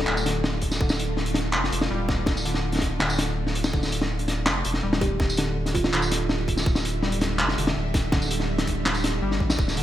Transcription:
Already playing: D3 A3 F4 A4
0.07 D1, clap
0.17 tambourine
0.26 D3, snare, closed hi-hat
0.44 snare
0.61 kick, closed hi-hat
0.71 snare, tambourine
0.81 D1 D3, kick
0.89 snare, tambourine
0.99 closed hi-hat
1.17 snare
1.26 closed hi-hat
1.34 snare, closed hi-hat
1.53 F1, clap
1.64 snare
1.72 E1, closed hi-hat
1.81 snare
1.90 D1 G3
2.09 D2, kick, snare
2.26 kick, snare
2.37 tambourine
2.45 D3, closed hi-hat
2.54 snare
2.72 snare, closed hi-hat
2.75 snare
2.79 kick, snare, closed hi-hat
3.00 D1 D3, clap, snare
3.10 tambourine
3.19 snare, closed hi-hat
3.47 snare
3.55 closed hi-hat
3.64 snare, tambourine
3.73 D1 D3 G3 E5, kick
3.83 snare, tambourine
3.92 closed hi-hat
4.01 snare
4.19 closed hi-hat
4.28 snare, closed hi-hat
4.46 F1, clap, snare
4.65 E1, closed hi-hat
4.74 snare
4.83 D1 G3
4.93 snare
5.01 D2 G4, kick, closed hi-hat
5.20 kick, snare
5.30 tambourine
5.37 D3, snare, closed hi-hat
5.66 snare, closed hi-hat
5.74 F4, kick, closed hi-hat
5.84 snare
5.93 D1 D3, clap
6.02 tambourine
6.11 snare, closed hi-hat
6.29 snare
6.48 kick, closed hi-hat
6.57 snare, tambourine
6.66 D1, kick
6.75 snare, tambourine
6.85 closed hi-hat
7.03 G3, snare
7.12 closed hi-hat
7.21 D2, snare, closed hi-hat
7.39 F1, clap
7.49 snare
7.57 E1 D3, closed hi-hat
7.67 snare
7.76 D1
7.94 kick, snare, closed hi-hat
8.12 D3, kick, snare
8.22 tambourine
8.31 closed hi-hat
8.40 snare
8.58 snare, closed hi-hat
8.67 kick, closed hi-hat
8.86 D1, clap, snare
8.94 tambourine
9.04 snare, closed hi-hat
9.22 G1 G3
9.31 snare
9.40 A1 D2, kick
9.50 snare, tambourine
9.59 D1, kick
9.68 snare, tambourine
9.77 D3, closed hi-hat

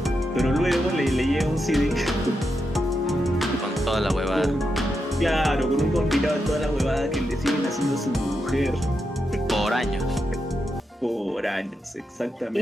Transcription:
Already playing: C3 F3 G#3
0.05 F1 G#3 C4 F4 G5, kick, closed hi-hat
0.22 closed hi-hat
0.39 F1, closed hi-hat, mid tom
0.56 F1, closed hi-hat
0.73 C2, snare, clap, closed hi-hat
0.90 closed hi-hat
1.07 F1, kick, open hi-hat
1.24 F1, closed hi-hat
1.40 F1 G#4, kick, closed hi-hat, mid tom
1.57 closed hi-hat
1.74 F1, snare, closed hi-hat
1.91 F1 G#3 C4 F4 A#4, closed hi-hat
2.08 F1, snare, clap, closed hi-hat
2.25 closed hi-hat
2.41 F1, kick, open hi-hat
2.58 F1, closed hi-hat
2.75 F1 G#3 C#4 F4 G#4, kick, closed hi-hat
2.92 closed hi-hat
3.09 F1, closed hi-hat, mid tom
3.26 F1, closed hi-hat
3.43 C2, snare, clap, closed hi-hat
3.60 closed hi-hat
3.76 F1 G#4, kick, open hi-hat
3.93 F1, closed hi-hat
4.10 F1, kick, closed hi-hat
4.27 closed hi-hat
4.44 F1 G#4, kick, closed hi-hat
4.61 F1 G#3 C#4 F4 C#5, closed hi-hat
4.77 F1, snare, clap, closed hi-hat
4.95 closed hi-hat
5.11 F1, open hi-hat
5.28 F1, closed hi-hat
5.45 F1 G#3 C#4 D#4 F4 G#4, kick, closed hi-hat
5.62 closed hi-hat
5.79 F1, closed hi-hat, mid tom
5.95 F1, closed hi-hat
6.12 C2, snare, clap, closed hi-hat
6.30 closed hi-hat
6.46 F1, kick, open hi-hat
6.63 F1, closed hi-hat
6.80 F1 A#4, kick, closed hi-hat, mid tom
6.97 closed hi-hat
7.14 F1, kick, snare, closed hi-hat
7.30 F1, closed hi-hat
7.47 snare, clap, closed hi-hat
7.64 G#3 C#4 F4 G#4, closed hi-hat
7.81 mid tom, open hi-hat
7.98 closed hi-hat
8.15 F1 C3 F3 G#3 C4 F4 G4 G5, kick, closed hi-hat, crash
8.32 closed hi-hat
8.48 F1, closed hi-hat
8.65 F1, closed hi-hat
8.82 C2, closed hi-hat, mid tom
8.99 closed hi-hat
9.16 F1 G4, closed hi-hat
9.33 F1, closed hi-hat
9.50 F1, snare, closed hi-hat
9.66 closed hi-hat
9.83 F1 G4, closed hi-hat
10.00 F1 G#3 C4 F4 A#4, closed hi-hat
10.17 F1, kick, closed hi-hat
10.34 closed hi-hat
10.51 F1, closed hi-hat
10.67 F1, closed hi-hat

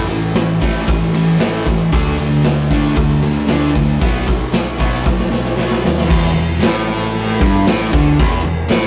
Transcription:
0.08 A1 A2 E3, ride
0.34 A1 A2 E3, snare, ride
0.60 A1 A2 E3 A3, kick, ride
0.87 A1 A2 E3, kick, ride
1.13 A1 A2 E3, ride
1.39 A1 A2 E3 A3, snare, ride
1.66 A1 A2 E3, kick, ride
1.91 D2 D3 A3 D4, kick, ride
2.18 D2 D3 A3, ride
2.45 D2 D3 A3, snare, ride
2.70 A2 D3 A3 D4, kick, ride
2.95 D2 D3 A3, kick, ride
3.22 D2 D3 A3, ride
3.48 D2 D3 A3 D4, snare, ride
3.74 D3 A3, kick, ride
4.00 B1 B2 F#3 B3, kick, ride
4.27 B1 B2 F#3, kick, ride
4.52 B1 B2 F#3, snare, ride
4.78 B1 B2 F#3 B3, kick, ride
5.03 B1 B2 F#3, kick, snare
5.19 snare
5.30 B1 B2 F#3, snare
5.45 snare
5.56 B1 B2 F#3 B3, snare
5.71 snare
5.82 D#2 B2 F#3, snare
5.98 snare
6.07 E1 E2, kick, crash
6.35 E1 E2
6.60 A1 A2, snare, crash
7.15 crash
7.40 G1 G2, kick
7.66 A1 A2, snare, crash
7.92 D2 D3, kick
8.19 E1 E2, kick, crash
8.44 E1 E2
8.69 A1 A2, snare, crash

